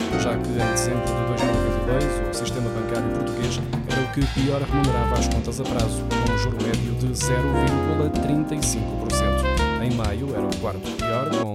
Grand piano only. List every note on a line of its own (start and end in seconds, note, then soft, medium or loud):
0.12 0.59 F#3 medium
0.12 0.59 A3 soft
0.12 0.59 C4 medium
0.12 0.59 D#4 soft
0.12 0.60 F4 medium
1.38 1.97 G3 medium
1.38 1.98 A#3 medium
1.38 1.98 C4 medium
1.38 1.98 D4 medium
1.38 1.98 F4 medium
2.95 3.24 G3 medium
2.95 3.24 A#3 medium
2.95 3.24 C4 soft
2.95 3.25 D4 soft
2.95 3.25 F4 medium
5.16 5.30 G3 medium
5.16 5.30 A#3 soft
5.16 5.30 C4 medium
5.16 5.31 D4 soft
5.16 5.31 F4 medium
5.63 6.23 G3 medium
5.63 6.23 A#3 medium
5.63 6.23 C4 medium
5.63 6.24 D4 medium
5.63 6.24 G4 medium
6.57 6.71 G#3 medium
6.57 6.71 A#3 soft
6.57 6.72 B3 medium
6.57 6.72 D#4 medium
6.57 6.72 F#4 medium
7.51 8.11 G#3 medium
7.51 8.12 B3 medium
7.51 8.12 C#4 medium
7.51 8.12 D#4 medium
7.51 8.12 F4 medium
8.14 9.47 G3 medium
8.14 9.47 A#3 medium
8.14 9.48 C4 medium
8.14 9.48 D#4 medium
8.14 9.48 F4 medium
10.35 10.49 G3 medium
10.35 10.49 B3 medium
10.35 10.50 D4 medium
10.35 10.50 E4 medium
10.35 10.50 F#4 medium
11.30 11.44 G3 medium
11.30 11.44 B3 medium
11.30 11.44 C#4 medium
11.30 11.44 E4 medium
11.30 11.44 F#4 medium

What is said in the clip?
já que em dezembro de 2022 o sistema bancário português era o que pior remunerava as contas a prazo, com um juro médio de 0,35%. Em maio era o quarto pior, com